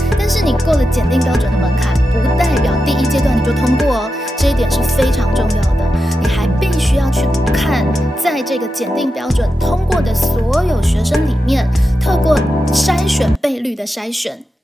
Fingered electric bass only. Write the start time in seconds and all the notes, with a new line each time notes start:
Already playing: E1
1.04 E2
1.34 B1
2.57 D2
4.40 E1
5.93 E2
6.24 B1
7.46 D2
9.30 E1
10.83 E2
11.14 B1
12.36 D2